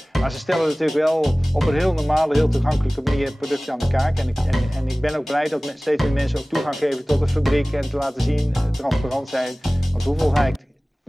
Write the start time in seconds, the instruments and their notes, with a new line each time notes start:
0.15 kick, cross-stick, closed hi-hat
0.34 closed hi-hat
0.51 cross-stick, open hi-hat
0.70 closed hi-hat
0.88 closed hi-hat
1.07 closed hi-hat
1.24 fingered electric bass F1, closed hi-hat
1.44 closed hi-hat
1.61 fingered electric bass A1, kick, cross-stick, closed hi-hat
1.80 closed hi-hat
1.98 closed hi-hat
2.17 closed hi-hat
2.35 fingered electric bass A#1, closed hi-hat
2.53 closed hi-hat
2.71 fingered electric bass G1, closed hi-hat
2.90 closed hi-hat
3.07 kick, cross-stick, closed hi-hat
3.26 closed hi-hat
3.43 open hi-hat
3.62 closed hi-hat
3.80 fingered electric bass F1, closed hi-hat
3.99 closed hi-hat
4.17 closed hi-hat
4.36 fingered electric bass F1, closed hi-hat
4.53 fingered electric bass A1, kick, cross-stick, closed hi-hat
4.72 closed hi-hat
4.90 closed hi-hat
5.09 closed hi-hat
5.27 closed hi-hat
5.46 closed hi-hat
5.63 closed hi-hat
5.82 closed hi-hat
5.99 fingered electric bass A#1, kick, cross-stick, closed hi-hat
6.19 closed hi-hat
6.36 closed hi-hat
6.55 cross-stick, closed hi-hat
6.73 closed hi-hat
6.92 closed hi-hat
7.09 fingered electric bass F1, closed hi-hat
7.28 closed hi-hat
7.46 fingered electric bass A1, kick, cross-stick, closed hi-hat
7.65 closed hi-hat
7.83 closed hi-hat
8.02 closed hi-hat
8.19 fingered electric bass A#1, closed hi-hat
8.38 closed hi-hat
8.55 fingered electric bass A1, closed hi-hat
8.74 closed hi-hat
8.91 kick, cross-stick, closed hi-hat
9.11 closed hi-hat
9.28 open hi-hat
9.46 closed hi-hat
9.64 fingered electric bass F1, closed hi-hat
9.83 closed hi-hat
10.00 closed hi-hat
10.19 fingered electric bass F1, closed hi-hat
10.36 fingered electric bass A1, kick, cross-stick, closed hi-hat